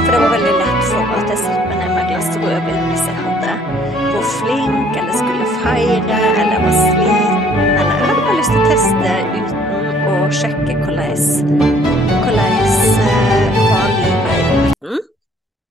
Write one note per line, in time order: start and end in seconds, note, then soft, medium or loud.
0.00 0.17 E4 medium
0.00 0.17 E5 medium
0.00 0.17 E6 medium
0.17 0.53 B3 medium
0.17 0.25 D4 medium
0.17 0.53 E4 medium
0.17 0.53 G#4 medium
0.17 0.41 D5 medium
0.17 0.41 D6 medium
0.41 0.49 C#4 medium
0.41 0.65 C#5 medium
0.41 0.65 C#6 medium
0.65 1.04 B1 medium
0.65 0.89 B3 medium
0.65 0.90 B4 medium
0.65 0.89 B5 medium
0.88 1.14 A3 medium
0.88 1.15 A4 medium
0.88 1.13 A5 medium
1.14 1.22 G#3 medium
1.14 1.52 B3 soft
1.14 1.52 E4 medium
1.14 1.39 G#4 medium
1.14 1.52 G#4 medium
1.14 1.20 G#5 medium
1.39 1.63 F#3 medium
1.39 1.64 F#4 medium
1.39 1.63 F#5 medium
1.65 2.05 E2 medium
1.65 2.14 F#3 medium
1.65 2.15 F#4 medium
1.65 2.15 F#5 medium
2.15 3.17 E3 soft
2.15 2.25 G#3 soft
2.15 3.17 E4 medium
2.15 2.54 G#4 soft
2.15 2.88 E5 medium
2.41 2.49 G#4 medium
2.68 3.07 B1 medium
2.68 2.92 F#4 medium
2.92 3.17 E4 medium
3.17 3.43 F#3 soft
3.17 3.26 D4 soft
3.17 3.43 F#4 soft
3.17 3.55 G#4 soft
3.17 3.42 F#5 medium
3.42 3.67 E3 soft
3.42 3.50 E4 soft
3.42 3.68 E4 soft
3.42 3.68 E5 soft
3.67 4.08 A1 medium
3.67 3.93 C#3 medium
3.67 3.76 C#4 soft
3.67 3.93 C#5 medium
3.92 4.17 C#4 soft
3.92 4.17 C#5 medium
3.92 4.17 C#6 medium
4.17 4.53 A3 soft
4.17 4.25 B3 medium
4.17 4.53 E4 soft
4.17 4.53 A4 soft
4.17 4.42 B4 medium
4.17 4.41 B5 medium
4.41 4.50 A3 medium
4.41 4.65 A4 medium
4.41 4.65 A5 medium
4.65 5.04 D2 medium
4.65 5.34 D3 medium
4.65 4.89 G#3 medium
4.65 4.73 G#4 medium
4.65 4.89 G#5 medium
4.89 4.98 A3 medium
4.89 5.14 A4 medium
4.89 5.14 A5 medium
5.13 5.50 B3 soft
5.13 5.38 B3 medium
5.13 5.50 D4 medium
5.13 5.51 F#4 medium
5.13 5.38 B4 medium
5.13 5.38 B5 medium
5.38 5.63 A3 medium
5.38 5.62 A4 medium
5.38 5.44 A5 medium
5.62 6.00 D#2 medium
5.62 5.86 G#3 medium
5.62 5.86 G#4 medium
5.62 5.68 G#5 medium
5.86 6.10 F#3 medium
5.86 5.94 F#4 medium
5.86 5.92 F#5 medium
6.10 6.46 A3 medium
6.10 6.34 A3 medium
6.10 6.46 B3 medium
6.10 6.46 F#4 medium
6.10 6.34 A4 medium
6.10 6.34 A5 medium
6.34 6.58 G#3 medium
6.34 6.42 G#4 medium
6.34 6.58 G#5 medium
6.58 6.96 D#2 medium
6.58 7.05 F#3 medium
6.58 7.04 F#4 medium
6.58 7.05 F#5 medium
7.05 7.29 G#3 medium
7.05 7.41 A3 medium
7.05 7.41 B3 medium
7.05 7.41 F#4 medium
7.05 7.29 G#4 medium
7.05 7.29 G#5 medium
7.29 7.37 F#3 medium
7.29 7.53 F#4 medium
7.29 7.53 F#5 medium
7.53 7.91 G1 medium
7.53 7.77 D3 medium
7.53 7.61 D4 medium
7.53 7.76 D5 medium
7.77 8.01 D4 medium
7.77 7.85 D5 medium
7.77 8.01 D6 medium
8.00 8.36 B3 medium
8.00 8.24 C#4 medium
8.00 8.37 E4 medium
8.00 8.10 C#5 medium
8.00 8.24 C#6 medium
8.24 8.48 B3 medium
8.24 8.33 B4 medium
8.24 8.49 B5 medium
8.49 8.88 A1 medium
8.49 8.81 A3 medium
8.49 8.82 A4 medium
8.49 8.81 A5 medium
8.81 8.98 G3 medium
8.81 8.99 G4 medium
8.81 8.89 G5 medium
8.98 9.24 F#3 medium
8.98 9.37 A3 medium
8.98 9.37 C#4 medium
8.98 9.37 E4 medium
8.98 9.24 F#4 medium
8.98 9.24 F#5 medium
9.23 9.31 E3 soft
9.23 9.51 E4 medium
9.23 9.30 E5 medium
9.49 9.92 D2 medium
9.49 11.04 D3 medium
9.49 9.58 D3 soft
9.49 11.04 D4 medium
9.49 11.04 D5 medium
9.59 9.66 D3 soft
9.67 9.73 D3 soft
9.75 9.81 D3 soft
9.83 9.90 D3 soft
9.91 9.98 D3 soft
9.99 10.06 D3 soft
9.99 10.42 D4 soft
9.99 10.42 F#4 soft
10.03 10.13 D3 soft
10.03 10.42 A3 soft
10.15 10.21 D3 soft
10.23 10.30 D3 soft
10.31 10.37 D3 soft
10.39 10.45 D3 soft
10.47 10.53 D3 soft
10.54 10.97 A1 medium
10.54 10.61 D3 soft
10.62 10.69 D3 medium
10.70 10.77 D3 medium
10.78 10.85 D3 medium
10.87 10.93 D3 medium
10.94 11.01 D3 medium
11.02 11.09 D3 medium
11.07 11.17 D3 medium
11.07 11.46 A3 soft
11.07 11.47 D4 soft
11.07 11.46 F#4 soft
11.18 11.25 D3 medium
11.26 11.33 D3 medium
11.34 11.41 D3 medium
11.42 11.49 D3 medium
11.50 11.57 D3 medium
11.59 11.67 D2 medium
11.59 11.68 D2 medium
11.59 11.68 D3 medium
11.59 11.67 D4 medium
11.59 11.68 D5 medium
11.84 12.08 E1 medium
11.84 12.08 E2 medium
11.84 11.92 E3 medium
11.84 12.08 E4 medium
11.84 11.92 E5 medium
12.08 12.17 F#1 medium
12.08 12.16 F#2 medium
12.08 12.17 F#3 medium
12.08 12.33 F#4 medium
12.08 12.16 F#5 medium
12.33 12.42 A1 medium
12.33 12.41 A2 medium
12.33 12.57 A3 medium
12.33 12.57 A4 medium
12.33 12.57 A5 medium
12.57 12.81 G1 medium
12.57 12.81 G2 medium
12.57 12.82 G3 medium
12.57 12.66 G4 medium
12.57 12.82 G5 medium
12.81 13.06 A1 medium
12.81 13.05 A2 medium
12.81 13.06 A3 medium
12.81 12.90 A4 medium
12.81 13.05 A5 medium
13.06 13.31 B1 medium
13.06 13.30 B2 medium
13.06 13.30 B3 medium
13.06 13.30 B4 medium
13.06 13.14 B5 medium
13.30 13.54 G1 medium
13.30 13.54 G2 medium
13.30 13.55 G3 medium
13.30 13.38 G4 medium
13.30 13.38 G5 medium
13.54 13.79 A1 medium
13.54 13.79 A2 medium
13.54 13.63 A3 medium
13.54 13.62 A4 medium
13.54 13.79 A5 medium
13.79 13.87 G1 medium
13.79 13.87 G2 medium
13.79 13.87 G3 medium
13.79 13.87 G4 medium
13.79 14.03 G5 medium
14.03 14.11 F#1 medium
14.03 14.11 F#2 medium
14.03 14.26 F#3 medium
14.03 14.11 F#4 medium
14.03 14.11 F#5 medium
14.27 14.50 E1 medium
14.27 14.50 E2 medium
14.27 14.51 E3 medium
14.27 14.50 E4 medium
14.27 14.50 E5 medium
14.51 14.73 C#2 medium
14.51 14.73 C#3 medium
14.51 14.73 C#4 medium
14.51 14.73 C#5 medium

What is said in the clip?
for det var veldig lett for at jeg satte meg ned med et glass rødvin hvis jeg hadde vært flink, eller skulle feire, eller var sliten, eller Jeg hadde bare lyst til å teste uten å sjekke hvordan, hvordan eh, var livet uten.